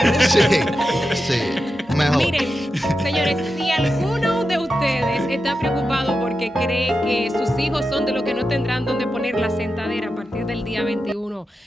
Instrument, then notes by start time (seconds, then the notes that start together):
grand piano
Already playing: G#4
0.00 F1 F2 C5 C#5 G#5
0.31 C5 C#5 G#5
0.46 G#3 A#3 C4 C#4
0.78 C#5 F5 A#5
0.94 F1
1.41 G#3 A#3 C4 C#4
1.89 F1 F2
2.37 G#3 A#3 C4 C#4
2.83 F#2 C#5 E5 A#5
3.13 A#4 C#5 F#5
3.30 F#3 A#3 E4
3.60 F#5
3.76 C#2 C#3 A#4 D#5
4.23 F#3 A#3 E4 A#4 C#5 E5
4.70 C#2 E5 A#5 C#6
5.02 C#5 E5 A#5
5.18 F#3 A#3 E4
5.47 A#5
5.62 C#2 C#3 A#4 C#5 F#5
6.07 F#3 A#3 E4 C#5 E5 G#5
6.55 F2 C5 D#5 G#5
6.89 G#4 A4 F5
7.02 G#3 A3 D#4 F4
7.34 G#4 A4 F5
7.48 C2
7.80 D#5
7.95 G#3 A3 D#4 F4 D#5
8.26 F4 G#4 C#5
8.41 A#1 A#2
8.87 G#3 A#3 C4 C#4 C5
9.19 C#5
9.33 F2 A3 G#4 A4 D#5
9.84 G#3 A3 D#4 F4
10.32 A#1 A#2
10.77 G#3 A#3 C4 C#4 A#4
11.09 D#5